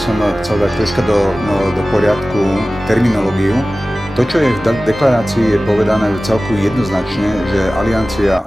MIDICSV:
0, 0, Header, 1, 2, 480
1, 0, Start_track
1, 0, Key_signature, -3, "minor"
1, 0, Tempo, 472069
1, 1397, Time_signature, 4, 2, 24, 8
1, 4280, Tempo, 482703
1, 8428, End_track
2, 0, Start_track
2, 0, Title_t, "Pipe organ"
2, 0, Program_c, 0, 19
2, 0, Note_on_c, 0, 29, 81
2, 0, Note_on_c, 0, 41, 78
2, 0, Note_on_c, 0, 53, 67
2, 84, Note_on_c, 0, 68, 69
2, 178, Note_off_c, 0, 53, 0
2, 189, Note_off_c, 0, 68, 0
2, 201, Note_on_c, 0, 74, 69
2, 207, Note_on_c, 0, 80, 81
2, 302, Note_off_c, 0, 74, 0
2, 306, Note_off_c, 0, 80, 0
2, 326, Note_on_c, 0, 53, 73
2, 428, Note_off_c, 0, 29, 0
2, 428, Note_off_c, 0, 41, 0
2, 431, Note_off_c, 0, 53, 0
2, 447, Note_on_c, 0, 74, 76
2, 448, Note_on_c, 0, 29, 75
2, 449, Note_on_c, 0, 41, 74
2, 551, Note_off_c, 0, 74, 0
2, 562, Note_on_c, 0, 68, 73
2, 668, Note_off_c, 0, 68, 0
2, 683, Note_on_c, 0, 62, 70
2, 688, Note_on_c, 0, 74, 70
2, 688, Note_on_c, 0, 80, 73
2, 786, Note_off_c, 0, 74, 0
2, 786, Note_off_c, 0, 80, 0
2, 801, Note_on_c, 0, 53, 71
2, 894, Note_off_c, 0, 62, 0
2, 903, Note_off_c, 0, 53, 0
2, 923, Note_on_c, 0, 53, 66
2, 925, Note_on_c, 0, 80, 76
2, 1028, Note_off_c, 0, 80, 0
2, 1034, Note_on_c, 0, 68, 72
2, 1134, Note_off_c, 0, 53, 0
2, 1142, Note_off_c, 0, 68, 0
2, 1148, Note_on_c, 0, 80, 72
2, 1151, Note_on_c, 0, 74, 70
2, 1254, Note_off_c, 0, 80, 0
2, 1255, Note_off_c, 0, 74, 0
2, 1269, Note_on_c, 0, 53, 64
2, 1373, Note_off_c, 0, 29, 0
2, 1373, Note_off_c, 0, 41, 0
2, 1374, Note_off_c, 0, 53, 0
2, 1386, Note_on_c, 0, 30, 84
2, 1386, Note_on_c, 0, 74, 77
2, 1388, Note_on_c, 0, 42, 83
2, 1493, Note_on_c, 0, 69, 74
2, 1498, Note_off_c, 0, 74, 0
2, 1610, Note_off_c, 0, 69, 0
2, 1624, Note_on_c, 0, 74, 67
2, 1625, Note_on_c, 0, 84, 94
2, 1626, Note_on_c, 0, 62, 69
2, 1731, Note_off_c, 0, 74, 0
2, 1731, Note_off_c, 0, 84, 0
2, 1744, Note_on_c, 0, 54, 67
2, 1843, Note_off_c, 0, 62, 0
2, 1855, Note_off_c, 0, 54, 0
2, 1876, Note_on_c, 0, 81, 77
2, 1879, Note_on_c, 0, 54, 70
2, 1982, Note_off_c, 0, 81, 0
2, 1986, Note_on_c, 0, 69, 70
2, 2091, Note_off_c, 0, 54, 0
2, 2096, Note_off_c, 0, 69, 0
2, 2117, Note_on_c, 0, 74, 67
2, 2117, Note_on_c, 0, 84, 75
2, 2218, Note_off_c, 0, 74, 0
2, 2218, Note_off_c, 0, 84, 0
2, 2244, Note_on_c, 0, 54, 69
2, 2329, Note_off_c, 0, 30, 0
2, 2332, Note_off_c, 0, 42, 0
2, 2347, Note_off_c, 0, 54, 0
2, 2350, Note_on_c, 0, 30, 72
2, 2353, Note_on_c, 0, 42, 69
2, 2354, Note_on_c, 0, 74, 78
2, 2461, Note_off_c, 0, 74, 0
2, 2470, Note_on_c, 0, 69, 68
2, 2578, Note_off_c, 0, 69, 0
2, 2593, Note_on_c, 0, 74, 68
2, 2593, Note_on_c, 0, 84, 73
2, 2594, Note_on_c, 0, 62, 71
2, 2695, Note_off_c, 0, 74, 0
2, 2695, Note_off_c, 0, 84, 0
2, 2720, Note_on_c, 0, 54, 68
2, 2808, Note_off_c, 0, 62, 0
2, 2824, Note_off_c, 0, 54, 0
2, 2837, Note_on_c, 0, 81, 73
2, 2844, Note_on_c, 0, 54, 62
2, 2943, Note_off_c, 0, 81, 0
2, 2963, Note_on_c, 0, 69, 72
2, 3055, Note_off_c, 0, 54, 0
2, 3067, Note_off_c, 0, 69, 0
2, 3088, Note_on_c, 0, 74, 65
2, 3088, Note_on_c, 0, 84, 69
2, 3185, Note_off_c, 0, 74, 0
2, 3185, Note_off_c, 0, 84, 0
2, 3210, Note_on_c, 0, 54, 66
2, 3286, Note_off_c, 0, 30, 0
2, 3287, Note_off_c, 0, 42, 0
2, 3307, Note_off_c, 0, 54, 0
2, 3322, Note_on_c, 0, 31, 84
2, 3322, Note_on_c, 0, 43, 78
2, 3325, Note_on_c, 0, 74, 70
2, 3429, Note_off_c, 0, 74, 0
2, 3429, Note_on_c, 0, 67, 65
2, 3540, Note_off_c, 0, 67, 0
2, 3549, Note_on_c, 0, 74, 65
2, 3549, Note_on_c, 0, 83, 84
2, 3551, Note_on_c, 0, 62, 64
2, 3655, Note_off_c, 0, 74, 0
2, 3655, Note_off_c, 0, 83, 0
2, 3674, Note_on_c, 0, 50, 59
2, 3769, Note_off_c, 0, 62, 0
2, 3772, Note_off_c, 0, 50, 0
2, 3787, Note_on_c, 0, 79, 72
2, 3792, Note_on_c, 0, 50, 62
2, 3899, Note_off_c, 0, 79, 0
2, 3909, Note_on_c, 0, 67, 64
2, 4009, Note_off_c, 0, 50, 0
2, 4015, Note_on_c, 0, 83, 68
2, 4017, Note_on_c, 0, 74, 60
2, 4020, Note_off_c, 0, 67, 0
2, 4128, Note_off_c, 0, 83, 0
2, 4129, Note_off_c, 0, 74, 0
2, 4152, Note_on_c, 0, 50, 59
2, 4254, Note_off_c, 0, 31, 0
2, 4254, Note_off_c, 0, 43, 0
2, 4258, Note_off_c, 0, 50, 0
2, 4272, Note_on_c, 0, 72, 58
2, 4274, Note_on_c, 0, 32, 71
2, 4274, Note_on_c, 0, 44, 73
2, 4381, Note_off_c, 0, 72, 0
2, 4385, Note_on_c, 0, 63, 56
2, 4497, Note_off_c, 0, 63, 0
2, 4500, Note_on_c, 0, 60, 57
2, 4503, Note_on_c, 0, 72, 58
2, 4508, Note_on_c, 0, 84, 86
2, 4610, Note_off_c, 0, 72, 0
2, 4613, Note_off_c, 0, 84, 0
2, 4622, Note_on_c, 0, 51, 54
2, 4720, Note_off_c, 0, 60, 0
2, 4723, Note_off_c, 0, 51, 0
2, 4743, Note_on_c, 0, 51, 52
2, 4746, Note_on_c, 0, 75, 59
2, 4857, Note_off_c, 0, 75, 0
2, 4866, Note_on_c, 0, 63, 55
2, 4963, Note_off_c, 0, 51, 0
2, 4969, Note_off_c, 0, 63, 0
2, 4989, Note_on_c, 0, 63, 53
2, 4989, Note_on_c, 0, 84, 60
2, 4991, Note_on_c, 0, 72, 54
2, 5095, Note_off_c, 0, 84, 0
2, 5096, Note_off_c, 0, 72, 0
2, 5099, Note_on_c, 0, 51, 52
2, 5199, Note_off_c, 0, 63, 0
2, 5207, Note_off_c, 0, 32, 0
2, 5207, Note_off_c, 0, 44, 0
2, 5210, Note_off_c, 0, 51, 0
2, 5233, Note_on_c, 0, 43, 63
2, 5237, Note_on_c, 0, 31, 63
2, 5240, Note_on_c, 0, 72, 55
2, 5348, Note_off_c, 0, 72, 0
2, 5359, Note_on_c, 0, 63, 49
2, 5468, Note_off_c, 0, 63, 0
2, 5475, Note_on_c, 0, 60, 52
2, 5477, Note_on_c, 0, 72, 50
2, 5478, Note_on_c, 0, 84, 68
2, 5583, Note_off_c, 0, 72, 0
2, 5583, Note_off_c, 0, 84, 0
2, 5604, Note_on_c, 0, 55, 47
2, 5694, Note_off_c, 0, 60, 0
2, 5695, Note_off_c, 0, 55, 0
2, 5715, Note_on_c, 0, 55, 49
2, 5717, Note_on_c, 0, 75, 57
2, 5828, Note_off_c, 0, 75, 0
2, 5846, Note_on_c, 0, 63, 50
2, 5934, Note_off_c, 0, 55, 0
2, 5953, Note_off_c, 0, 63, 0
2, 5960, Note_on_c, 0, 72, 49
2, 5961, Note_on_c, 0, 84, 53
2, 6065, Note_off_c, 0, 72, 0
2, 6065, Note_off_c, 0, 84, 0
2, 6079, Note_on_c, 0, 55, 48
2, 6175, Note_off_c, 0, 43, 0
2, 6176, Note_off_c, 0, 31, 0
2, 6185, Note_off_c, 0, 55, 0
2, 6196, Note_on_c, 0, 31, 61
2, 6196, Note_on_c, 0, 74, 53
2, 6200, Note_on_c, 0, 43, 60
2, 6309, Note_off_c, 0, 74, 0
2, 6317, Note_on_c, 0, 62, 49
2, 6418, Note_off_c, 0, 62, 0
2, 6435, Note_on_c, 0, 83, 69
2, 6438, Note_on_c, 0, 62, 48
2, 6440, Note_on_c, 0, 74, 49
2, 6545, Note_off_c, 0, 83, 0
2, 6547, Note_off_c, 0, 74, 0
2, 6549, Note_on_c, 0, 50, 46
2, 6654, Note_off_c, 0, 50, 0
2, 6660, Note_off_c, 0, 62, 0
2, 6674, Note_on_c, 0, 50, 44
2, 6674, Note_on_c, 0, 74, 54
2, 6790, Note_off_c, 0, 74, 0
2, 6791, Note_on_c, 0, 62, 49
2, 6899, Note_off_c, 0, 50, 0
2, 6910, Note_off_c, 0, 62, 0
2, 6935, Note_on_c, 0, 83, 51
2, 6936, Note_on_c, 0, 74, 44
2, 7038, Note_off_c, 0, 83, 0
2, 7039, Note_off_c, 0, 74, 0
2, 7049, Note_on_c, 0, 50, 49
2, 7142, Note_off_c, 0, 31, 0
2, 7144, Note_off_c, 0, 43, 0
2, 7154, Note_off_c, 0, 50, 0
2, 7165, Note_on_c, 0, 72, 62
2, 7166, Note_on_c, 0, 36, 76
2, 7169, Note_on_c, 0, 24, 74
2, 7311, Note_off_c, 0, 72, 0
2, 7323, Note_on_c, 0, 75, 65
2, 7469, Note_off_c, 0, 75, 0
2, 7476, Note_on_c, 0, 72, 62
2, 7624, Note_off_c, 0, 72, 0
2, 7636, Note_on_c, 0, 84, 82
2, 7784, Note_off_c, 0, 84, 0
2, 7789, Note_on_c, 0, 72, 55
2, 7939, Note_off_c, 0, 72, 0
2, 7952, Note_on_c, 0, 84, 61
2, 8099, Note_off_c, 0, 84, 0
2, 8109, Note_on_c, 0, 72, 63
2, 8111, Note_on_c, 0, 43, 57
2, 8222, Note_off_c, 0, 43, 0
2, 8256, Note_off_c, 0, 72, 0
2, 8264, Note_on_c, 0, 75, 61
2, 8412, Note_off_c, 0, 75, 0
2, 8428, Note_off_c, 0, 24, 0
2, 8428, Note_off_c, 0, 36, 0
2, 8428, End_track
0, 0, End_of_file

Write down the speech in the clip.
som chcel dať troška do, no, do poriadku terminológiu. To, čo je v deklarácii, je povedané celku jednoznačne, že aliancia